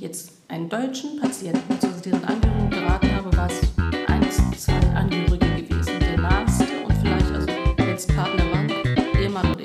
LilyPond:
<<
  \new Staff \with { instrumentName = "Clean electric guitar" } { \time 4/4 \key e \mixolydian \tempo 4 = 101 r1 | r8 <d' fis' gis'>16 r16 <d' fis' b'>16 r8 <d' fis' b'>16 r8 <d' fis' b'>16 r16 <d' fis' gis'>16 r8 <d' fis' gis'>16 | r8 <d' fis' gis'>16 r16 <d' fis' b'>16 r8 <d' fis' b'>16 <d' fis' gis'>16 r16 <d' fis' b'>16 r16 <d' fis' gis'>16 r8 <d' fis' gis'>16 | r8 <e' g' c''>16 r16 <e' g' d''>16 r8 <e' g' d''>16 <e' g' c''>16 r16 <e' g' d''>16 r16 <e' g' c''>16 r8 <e' g' c''>16 | }
  \new Staff \with { instrumentName = "Slap bass" } { \clef bass \time 4/4 \key e \mixolydian r1 | e,,8 r8 b,,16 r16 e,16 r8 e,16 r16 d,16 r16 b,,16 r16 f,,16 | e,,8 r8 gis,,16 r16 e,16 r8 e,16 r16 b,,16 r8 gis,,16 dis,16 | d,8 r8 a,16 r16 d16 r8 d16 r16 b,16 r16 a,16 r16 dis,16 | }
  \new DrumStaff \with { instrumentName = "Drums" } \drummode { \time 4/4 r4 r4 sn8 sn16 sn16 sn8 sn16 sn16 | <cymc bd>16 hh16 hh16 <hh bd>16 sn16 hh16 <hh bd>16 <hh sn>16 <hh bd>16 hh16 <hh sn>16 hh16 sn16 <hh bd>16 hh16 hh16 | <hh bd>8 hh16 <hh bd>16 sn16 hh16 hh16 <hh sn>16 <hh bd>8 <hh bd sn>16 hh16 sn16 hh16 hh16 hh16 | <hh bd>16 hh16 hh16 <hh bd>16 sn16 hh16 <hh bd>16 <hh sn>16 <hh bd>16 hh16 <hh sn>16 hh16 sn16 <hh bd>16 hho16 hh16 | }
>>